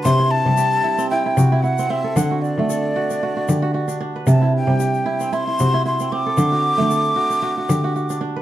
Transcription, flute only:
X:1
M:4/4
L:1/8
Q:"Swing 16ths" 1/4=114
K:Clyd
V:1 name="Flute"
c' a3 g2 f e | f d6 z | a g3 c'2 c' d'- | d'6- d' z |]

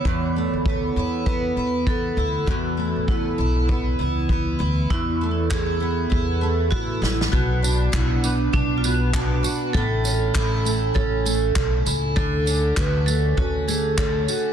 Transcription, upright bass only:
X:1
M:4/4
L:1/16
Q:"Swing 16ths" 1/4=99
K:Emix
V:1 name="Upright bass" clef=bass
E,,3 D,,3 E,,4 E,,4 D,,2 | E,,3 A,,,3 B,,,4 C,,4 D,,2 | E,,8 E,,4 A,,2 A,,,2 | B,,,4 B,,,4 B,,,6 z2 |
A,,,4 A,,,4 A,,,4 B,,,2 C,,2 | D,,4 D,,4 D,,6 z2 |]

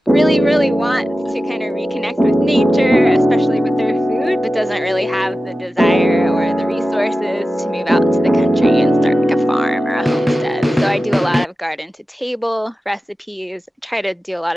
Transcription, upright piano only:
X:1
M:4/4
L:1/16
Q:"Swing 16ths" 1/4=84
K:F#m
V:1 name="Upright piano"
[F,,E,A,B,CG]8- [F,,E,A,B,CG]3 z [F,,E,A,B,CG]2 [F,,E,A,B,CG]2 | [B,,E,A,CDF]12- [B,,E,A,CDF]2 z2 | [F,,E,A,B,CG]8- [F,,E,A,B,CG]3 z [F,,E,A,B,CG]2 [F,,E,A,B,CG]2 | [B,,E,A,CDF]12- [B,,E,A,CDF]2 z2 |]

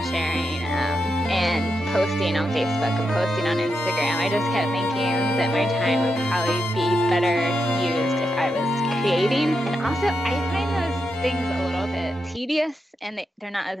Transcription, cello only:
X:1
M:4/4
L:1/8
Q:1/4=98
K:F
V:1 name="Cello" clef=bass
F,,6 G,,2 | [K:Bbm] =A,,4 B,,4 | B,,4 =A,,4 | B,,2 C,2 D,4 |
F,,4 F,,3 z |]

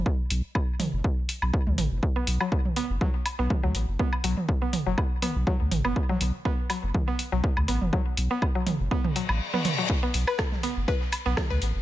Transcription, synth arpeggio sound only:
X:1
M:4/4
L:1/16
Q:"Swing 16ths" 1/4=122
K:Bm
V:1 name="Synth arpeggio sound"
z16 | z B, z F, z2 B, z F, z2 B, z F, z2 | B, z F, z2 B, z F, z2 B, z F, z2 B, | z F, z2 B, z F, z2 B, z F, z2 B, z |
F, z2 B, z F, z2 B, z F, z2 B, z F, | z B, z B z2 B, z B z2 B, z B z2 |]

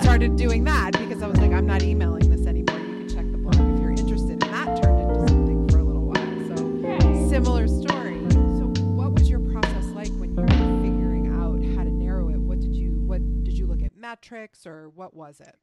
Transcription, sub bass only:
X:1
M:4/4
L:1/16
Q:"Swing 16ths" 1/4=69
K:Gm
V:1 name="Sub bass" clef=bass
C,,4 z E,, E,,4 B,,,2 z2 F,,,2 | G,,,4 z B,,, B,,,2 A,,,2 A,,,2 z4 | C,,4 z G,,, G,,,2 G,,2 G,,,2 G,,, z E,,, F,,, | G,,,16 |]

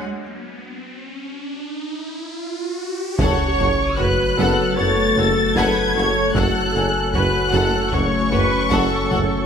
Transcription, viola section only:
X:1
M:4/4
L:1/8
Q:1/4=76
K:F#m
V:1 name="Viola section"
z8 | c2 B A c A B c | A2 B A c B A2 |]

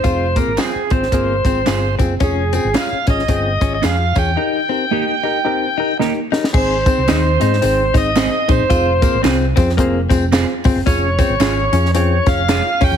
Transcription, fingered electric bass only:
X:1
M:4/4
L:1/16
Q:"Swing" 1/4=111
K:Ab
V:1 name="Fingered electric bass" clef=bass
F,,,3 A,,, z2 A,,,2 G,,,2 A,,,2 G,,,2 _G,,,2 | F,,,3 A,,, z2 A,,,2 G,,,2 A,,,2 F,,2 _F,,2 | z16 | A,,,3 C,, E,,2 A,,2 A,,,2 A,,,3 z B,,, _G,,, |
F,,,3 A,,, C,,2 F,,2 F,,,2 F,,,3 z G,,, _G,,, | F,,,3 A,,, A,,,2 F,,4 F,,,3 z F,,, _F,, |]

